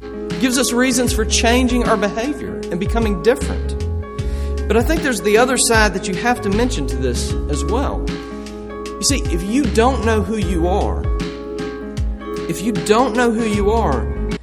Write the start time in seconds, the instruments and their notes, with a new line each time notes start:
Already playing: harp G#3 C4, vibraphone D#4 E4 G#4
0.13 harp G#3
0.30 snare, closed hi-hat
0.52 harp C#5, closed hi-hat
0.68 harp C#4, closed hi-hat
0.92 snare
1.07 analog synth bass C#2, harp C4, vibraphone F#4 G#4, kick, closed hi-hat
1.30 harp G#3, closed hi-hat
1.47 closed hi-hat
1.69 analog synth bass G#1, harp C#5
1.82 vibraphone A3 C#4 F#4, harp C#4, snare, closed hi-hat
1.86 vibraphone G#4
2.24 harp C4, vibraphone F#4 G#4, closed hi-hat
2.47 harp G#3
2.63 closed hi-hat
2.86 harp C#5, kick
3.02 harp C#4, kick, closed hi-hat
3.40 analog synth bass C#2, harp C4, snare, closed hi-hat
3.64 harp G#3
3.80 analog synth bass E2, closed hi-hat
4.03 harp C#5
4.19 analog synth bass C#2, harp C#4, vibraphone F#4 G#4, kick, closed hi-hat
4.58 harp C4, closed hi-hat
4.81 analog synth bass G#1, harp G#3, kick
4.96 vibraphone F#4 G#4, snare, closed hi-hat
5.19 harp C#5
5.33 vibraphone A3 C#4 F#4, harp C#4, snare, closed hi-hat
5.37 vibraphone G#4
5.74 harp C4, kick, closed hi-hat
5.97 harp G#3, vibraphone F#4
6.01 vibraphone G#4
6.13 snare, closed hi-hat
6.36 harp C#5
6.51 analog synth bass G#1, harp C#4, snare, closed hi-hat
6.75 closed hi-hat
6.91 analog synth bass C#2, harp C4, closed hi-hat
7.14 harp G#3, snare
7.28 analog synth bass C#2, vibraphone C#4 D#4 E4 G#4, kick, closed hi-hat
7.53 harp C#5, closed hi-hat
7.68 harp C#4, closed hi-hat
7.93 analog synth bass G#1
8.06 harp C4, vibraphone C#4 D#4 E4, snare, closed hi-hat
8.11 vibraphone G#4
8.31 harp G#3
8.46 vibraphone D#4 E4, closed hi-hat
8.52 vibraphone G#4
8.70 harp C#5
8.85 harp C#4, closed hi-hat
9.09 kick
9.25 harp C4, kick, closed hi-hat
9.48 harp G#3
9.64 analog synth bass C#2, snare, closed hi-hat
9.87 harp C#5
10.03 analog synth bass E2, harp C#4, closed hi-hat
10.42 analog synth bass C#2, harp C4, vibraphone D#4 E4 G#4, kick, closed hi-hat
10.65 harp G#3
10.81 closed hi-hat
11.04 analog synth bass G#1, harp C#5, kick
11.20 harp C#4, vibraphone D#4 E4 G#4, snare, closed hi-hat
11.57 harp C4, vibraphone C#4 D#4 E4, snare, closed hi-hat
11.61 vibraphone G#4
11.82 harp G#3
11.97 kick, closed hi-hat
12.20 vibraphone D#4 E4, harp C#5
12.25 vibraphone G#4
12.36 harp C#4, snare, closed hi-hat
12.75 harp C4, snare, closed hi-hat
12.99 harp G#3, closed hi-hat
13.15 closed hi-hat
13.38 harp C#5, snare
13.51 analog synth bass C#2, vibraphone A3 F#4, harp C#4, kick, closed hi-hat, riser
13.55 vibraphone G#4
13.77 closed hi-hat
13.92 harp C4, closed hi-hat
14.16 analog synth bass G#1, harp G#3
14.29 vibraphone A3 C#4 F#4, snare, closed hi-hat
14.34 vibraphone G#4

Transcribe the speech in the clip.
gives us reasons for changing our behavior and becoming different. But I think there's the other side that you have to mention to this as well. You see, if you don't know who you are, if you don't know who you are